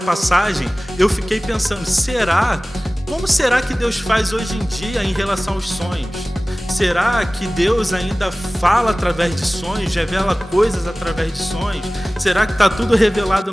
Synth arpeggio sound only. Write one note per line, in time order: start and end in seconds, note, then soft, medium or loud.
0.01 0.07 F#3 medium
0.12 0.21 G3 medium
0.23 0.29 F#3 medium
0.45 0.48 F#3 medium
0.56 0.62 F#3 medium
0.78 0.81 F#3 medium
0.88 0.95 F#3 medium
1.10 1.14 F#3 medium
1.21 1.27 F#3 medium
1.43 1.47 F#3 medium
1.54 1.60 F#3 medium
1.76 1.80 F#3 medium
1.87 1.93 F#3 medium
2.09 2.13 F#3 medium
2.20 2.26 F#3 medium
2.42 2.45 F#3 medium
2.53 2.59 F#3 medium
2.75 2.78 F#3 medium
2.85 2.92 F#3 medium
3.07 3.11 F#3 medium
3.18 3.25 F#3 medium
3.40 3.44 F#3 medium
3.51 3.57 F#3 medium
3.73 3.77 F#3 medium
3.84 3.90 F#3 medium
4.06 4.10 F#3 medium
4.17 4.23 F#3 medium
4.39 4.42 F#3 medium
4.50 4.56 F#3 medium
4.72 4.75 F#3 medium
4.82 4.89 F#3 medium
5.04 5.08 F#3 medium
5.16 5.22 F#3 medium
5.37 5.41 F#3 medium
5.48 5.54 F#3 medium
5.70 5.74 F#3 medium
5.81 5.87 F#3 medium
6.03 6.07 F#3 medium
6.14 6.20 F#3 medium
6.36 6.40 F#3 medium
6.47 6.53 F#3 medium
6.69 6.72 F#3 medium
6.80 6.86 F#3 medium
7.01 7.05 F#3 medium
7.13 7.19 F#3 medium
7.23 7.30 F#3 medium
7.45 7.49 F#3 medium
7.56 7.62 F#3 medium
7.78 7.82 F#3 medium
7.89 7.95 F#3 medium
8.11 8.15 F#3 medium
8.22 8.28 F#3 medium
8.44 8.48 F#3 medium
8.55 8.61 F#3 medium
8.77 8.80 F#3 medium
8.88 8.94 F#3 medium
9.10 9.13 F#3 medium
9.20 9.27 F#3 medium
9.42 9.46 F#3 medium
9.54 9.60 F#3 medium
9.75 9.79 F#3 medium
9.86 9.92 F#3 medium
10.08 10.12 F#3 medium
10.19 10.25 F#3 medium
10.41 10.45 F#3 medium
10.52 10.58 F#3 medium
10.74 10.78 F#3 medium
10.85 10.91 F#3 medium
11.07 11.10 F#3 medium
11.18 11.24 F#3 medium
11.39 11.43 F#3 medium
11.51 11.57 F#3 medium
11.72 11.76 F#3 medium
11.83 11.90 F#3 medium
12.05 12.09 F#3 medium
12.16 12.22 F#3 medium
12.38 12.42 F#3 medium
12.49 12.55 F#3 medium
12.71 12.75 F#3 medium
12.82 12.88 F#3 medium
13.04 13.07 F#3 medium
13.15 13.21 F#3 medium
13.36 13.40 F#3 medium